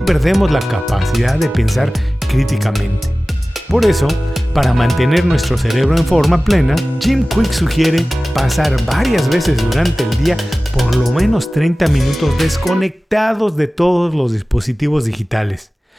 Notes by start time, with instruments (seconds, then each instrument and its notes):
Already playing: tine electric piano D#4 F#4 B4
0.07 kick, snare, closed hi-hat
0.21 fingered electric bass B1
0.34 fingered electric bass B2, tine electric piano D#4 F#4 B4, kick, closed hi-hat
0.47 tine electric piano D#4 F#4 B4
0.61 fingered electric bass B2, tine electric piano D#4 F#4 B4, snare, closed hi-hat
0.88 fingered electric bass B1, closed hi-hat
1.01 fingered electric bass G1, tine electric piano D#4 F#4 B4
1.15 fingered electric bass G#1, snare, closed hi-hat
1.28 closed hi-hat
1.41 tine electric piano D#4 G#4 B4, closed hi-hat
1.55 fingered electric bass G#2, kick
1.68 fingered electric bass G#2, snare, closed hi-hat
1.95 fingered electric bass G#1, kick, closed hi-hat
2.22 tine electric piano D#4 G#4 C#5, kick, snare, closed hi-hat
2.35 fingered electric bass G#1
2.48 fingered electric bass G#2, closed hi-hat
2.62 closed hi-hat
2.75 fingered electric bass G#1, snare, closed hi-hat
3.02 fingered electric bass D#1, closed hi-hat
3.29 fingered electric bass E1, kick, snare, closed hi-hat
3.42 closed hi-hat
3.56 snare, closed hi-hat
3.69 fingered electric bass E2
3.83 fingered electric bass E1, tine electric piano E4 G#4 B4, snare, closed hi-hat
4.09 fingered electric bass G#1, tine electric piano E4 G#4 B4, snare, closed hi-hat
4.36 kick, snare, closed hi-hat
4.50 fingered electric bass E1
4.63 fingered electric bass E2, tine electric piano E4 G#4 B4, kick, snare, closed hi-hat
4.76 tine electric piano E4 G#4 B4
4.90 fingered electric bass E2, tine electric piano E4 G#4 B4, snare, closed hi-hat
5.17 fingered electric bass E2, snare, closed hi-hat
5.30 fingered electric bass B1, tine electric piano E4 G#4 B4
5.43 fingered electric bass C2, snare, closed hi-hat
5.57 closed hi-hat
5.70 tine electric piano C4 E4 B4, snare, closed hi-hat
5.83 fingered electric bass C3, kick
5.97 fingered electric bass C2, snare, closed hi-hat
6.24 fingered electric bass C2, kick, snare, closed hi-hat
6.50 tine electric piano C4 E4 B4, kick, snare, closed hi-hat
6.64 fingered electric bass C2
6.77 fingered electric bass C3, snare, closed hi-hat
7.04 fingered electric bass C2, snare, closed hi-hat
7.31 fingered electric bass B1, tine electric piano D#4 F#4 B4, snare, closed hi-hat
7.44 snare
7.58 kick, snare, closed hi-hat
7.71 snare, closed hi-hat
7.84 snare, closed hi-hat
7.98 fingered electric bass B2, snare
8.11 fingered electric bass C#2, tine electric piano D#4 F#4 B4, snare, closed hi-hat
8.25 snare
8.38 fingered electric bass B1, tine electric piano D#4 F#4 B4, snare, closed hi-hat
8.51 snare
8.65 kick, snare, closed hi-hat
8.78 fingered electric bass B1, snare
8.91 fingered electric bass B2, tine electric piano D#4 F#4 B4, kick, snare, closed hi-hat
9.05 tine electric piano D#4 F#4 G#4, snare
9.18 fingered electric bass B2, tine electric piano D#4 F#4 B4, snare, closed hi-hat
9.32 snare
9.45 fingered electric bass B1, snare, closed hi-hat
9.58 fingered electric bass G1, tine electric piano D#4 F#4 B4, snare
9.72 fingered electric bass G#1, snare, closed hi-hat
9.85 snare, closed hi-hat
9.98 tine electric piano D#4 G#4 B4, snare, closed hi-hat
10.12 fingered electric bass G#2, kick, snare
10.25 fingered electric bass G#2, snare, closed hi-hat
10.39 snare
10.52 fingered electric bass G#1, kick, snare, closed hi-hat
10.66 snare
10.79 fingered electric bass B1, tine electric piano D#4 F#4 B4, snare, closed hi-hat
10.93 snare
11.06 muted fingered electric bass stroke, closed hi-hat
11.19 fingered electric bass B1, closed hi-hat
11.86 fingered electric bass E1, tine electric piano B3 E4 G#4 B4, kick, closed hi-hat, crash
12.00 analog synth lead C#5, closed hi-hat
12.13 closed hi-hat
12.26 fingered electric bass E1, analog synth lead B4
12.40 fingered electric bass E1, analog synth lead C#5, snare, clap, closed hi-hat
12.66 tine electric piano B3 E4 G#4 C#5, analog synth lead B4, closed hi-hat